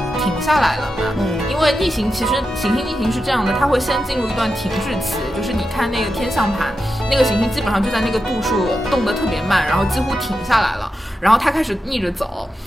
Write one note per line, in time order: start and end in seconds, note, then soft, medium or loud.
0.00 0.10 F#2 medium
0.00 0.52 B3 medium
0.00 0.14 D#4 soft
0.00 0.32 D#4 medium
0.00 0.13 F#4 medium
0.00 0.17 G#5 medium
0.13 0.50 B1 medium
0.13 0.35 F#3 soft
0.13 0.24 B3 medium
0.13 0.36 B3 medium
0.13 0.36 D#4 medium
0.13 0.24 F#4 medium
0.13 0.35 F#4 medium
0.13 0.56 B4 medium
0.13 0.24 D#5 medium
0.13 0.39 F#5 medium
0.13 0.24 B5 medium
0.36 0.56 D#4 medium
0.36 0.55 F#4 medium
0.36 0.58 D#5 medium
0.56 0.87 A1 loud
0.56 1.35 A2 medium
0.56 1.15 C#4 medium
0.56 0.78 E5 medium
0.78 1.18 B4 medium
0.78 1.00 C#5 medium
0.96 1.33 G#1 medium
0.96 1.18 E3 medium
0.96 1.07 A3 medium
0.96 1.19 A3 medium
0.96 1.19 C#4 medium
0.96 1.07 E4 loud
0.96 1.18 E4 medium
0.96 1.57 A4 medium
0.96 1.19 A4 medium
0.96 1.07 C#5 loud
0.96 1.07 A5 loud
1.19 1.38 C#4 soft
1.19 1.38 E4 medium
1.19 1.77 B4 medium
1.19 1.41 B4 loud
1.38 1.75 A1 medium
1.38 1.60 E3 medium
1.38 1.48 A3 medium
1.38 1.60 A3 medium
1.38 1.60 C#4 medium
1.38 1.80 E4 medium
1.38 1.49 E4 medium
1.38 1.59 E4 medium
1.38 1.62 C#5 medium
1.38 1.49 C#5 medium
1.38 1.49 A5 loud
1.61 1.81 C#4 medium
1.61 1.80 E4 medium
1.61 1.80 A4 medium
1.61 1.81 E5 loud
1.80 2.74 B1 loud
1.80 2.59 B2 medium
1.80 2.40 F#3 medium
1.80 2.02 D#5 medium
2.03 2.43 B3 medium
2.03 2.24 F#4 medium
2.21 2.43 F#3 medium
2.21 2.31 B3 medium
2.21 2.43 B3 medium
2.21 2.44 D#4 medium
2.21 2.31 F#4 medium
2.21 2.42 F#4 medium
2.21 2.81 B4 medium
2.21 2.44 B4 medium
2.21 2.32 D#5 loud
2.21 2.32 B5 loud
2.43 2.84 B3 medium
2.43 2.63 D#4 soft
2.43 2.62 F#4 medium
2.43 2.92 D#5 medium
2.63 2.84 F#3 medium
2.63 2.73 B3 medium
2.63 2.85 B3 medium
2.63 2.85 D#4 medium
2.63 3.05 F#4 medium
2.63 2.73 F#4 medium
2.63 2.84 F#4 medium
2.63 2.73 D#5 medium
2.63 2.73 B5 medium
2.85 3.03 B3 medium
2.85 3.05 D#4 medium
2.85 3.04 F#4 medium
3.04 3.36 B1 loud
3.04 3.84 B2 medium
3.04 3.64 B3 medium
3.26 3.67 F#4 medium
3.45 3.82 C#2 medium
3.45 3.86 F#2 medium
3.45 3.55 B3 medium
3.45 3.56 F#4 loud
3.45 4.05 B4 medium
3.45 3.56 D#5 loud
3.45 3.56 B5 loud
3.68 4.25 F#4 medium
3.87 4.23 B1 medium
3.87 4.27 B2 medium
3.87 3.97 B3 medium
3.87 4.28 B3 medium
3.87 3.97 F#4 medium
3.87 3.97 D#5 medium
3.87 4.09 F#5 medium
3.87 3.97 B5 loud
4.10 4.29 B4 medium
4.10 4.31 E5 medium
4.29 5.22 A1 loud
4.29 5.08 A2 medium
4.29 4.38 B3 medium
4.29 4.72 D#5 medium
4.38 4.70 C#4 medium
4.52 5.12 A4 medium
4.70 4.92 E3 medium
4.70 4.80 A3 medium
4.70 4.92 A3 medium
4.70 5.34 C#4 medium
4.70 4.92 C#4 medium
4.70 4.80 E4 loud
4.70 4.92 E4 medium
4.70 4.92 B4 medium
4.70 4.80 C#5 loud
4.70 4.80 A5 medium
4.93 5.12 C#4 soft
4.93 5.11 E4 medium
4.93 6.33 E4 medium
4.93 5.14 G#4 medium
5.11 5.33 E3 medium
5.11 5.21 A3 medium
5.11 5.33 A3 medium
5.11 5.34 C#4 medium
5.11 5.21 E4 medium
5.11 5.32 E4 medium
5.11 5.75 A4 medium
5.11 5.36 A4 medium
5.11 5.22 C#5 medium
5.11 5.22 A5 loud
5.34 5.53 C#4 medium
5.34 5.52 E4 medium
5.34 5.55 B4 medium
5.53 6.46 E2 medium
5.53 6.33 E2 medium
5.53 6.12 C#4 medium
5.53 5.75 C#5 medium
5.75 6.16 A4 medium
5.75 5.87 A4 medium
5.94 6.16 E3 medium
5.94 6.04 A3 loud
5.94 6.17 A3 medium
5.94 6.17 C#4 medium
5.94 6.04 E4 medium
5.94 6.15 E4 loud
5.94 6.54 B4 medium
5.94 6.05 C#5 medium
5.94 6.05 A5 loud
6.16 6.36 C#4 medium
6.16 6.35 E4 medium
6.16 6.74 A4 medium
6.16 6.55 E5 medium
6.36 6.57 E3 medium
6.36 6.46 A3 medium
6.36 6.58 A3 medium
6.36 6.76 C#4 medium
6.36 6.58 C#4 medium
6.36 6.46 E4 medium
6.36 6.57 E4 medium
6.36 6.46 C#5 medium
6.36 6.46 A5 loud
6.58 6.78 C#4 soft
6.58 6.77 E4 medium
6.58 7.15 B4 medium
6.58 6.68 C#5 medium
6.77 7.71 A1 loud
6.77 7.57 A2 medium
6.77 7.37 C#4 medium
6.99 7.40 A4 medium
6.99 7.43 E5 loud
7.19 7.59 G#2 medium
7.19 7.29 A3 loud
7.19 7.29 E4 loud
7.19 7.79 B4 medium
7.19 7.29 C#5 loud
7.19 7.29 A5 loud
7.41 7.98 A4 medium
7.41 7.61 C#5 medium
7.60 8.00 A2 medium
7.60 7.70 A3 medium
7.60 8.02 C#4 medium
7.60 7.70 E4 medium
7.60 7.71 C#5 medium
7.60 7.71 A5 medium
7.83 8.02 B4 medium
7.83 8.22 D#5 loud
8.02 8.96 B1 loud
8.02 8.82 B2 medium
8.02 8.62 B3 medium
8.24 8.65 F#4 medium
8.24 8.36 B4 loud
8.43 8.65 F#3 medium
8.43 8.53 B3 loud
8.43 8.65 B3 medium
8.43 8.65 D#4 medium
8.43 8.53 F#4 medium
8.43 8.64 F#4 medium
8.43 9.03 B4 medium
8.43 8.54 D#5 loud
8.43 8.54 B5 loud
8.65 8.84 D#4 soft
8.65 8.84 F#4 medium
8.65 9.23 F#4 medium
8.65 8.87 F5 medium
8.84 9.06 F#3 medium
8.84 8.95 B3 medium
8.84 9.06 B3 medium
8.84 9.26 B3 medium
8.84 9.07 D#4 medium
8.84 8.95 F#4 medium
8.84 9.06 F#4 medium
8.84 8.95 D#5 medium
8.84 9.07 F#5 medium
8.84 8.95 B5 medium
9.07 9.27 D#4 medium
9.07 9.26 F#4 medium
9.07 9.65 B4 medium
9.07 9.29 E5 medium
9.27 9.58 F#1 medium
9.27 10.06 F#2 medium
9.27 9.86 B3 medium
9.27 9.51 D#5 medium
9.49 9.89 F#4 medium
9.49 9.70 F#5 loud
9.68 10.04 C#2 medium
9.68 10.08 C#3 medium
9.68 9.78 B3 medium
9.68 9.78 F#4 loud
9.68 10.28 B4 medium
9.68 9.78 D#5 loud
9.68 9.91 A5 loud
9.68 9.78 B5 loud
9.91 10.48 F#4 medium
9.91 10.13 G#5 loud
10.09 10.46 B1 medium
10.09 10.50 B2 medium
10.09 10.19 B3 medium
10.09 10.51 B3 medium
10.09 10.20 F#4 medium
10.09 10.20 D#5 loud
10.09 10.34 F#5 medium
10.09 10.20 B5 medium
10.32 10.52 B4 medium
10.32 10.53 D#5 medium
10.52 10.63 A1 loud
10.52 10.63 A2 medium
10.52 10.63 C#4 medium
10.52 10.63 E5 medium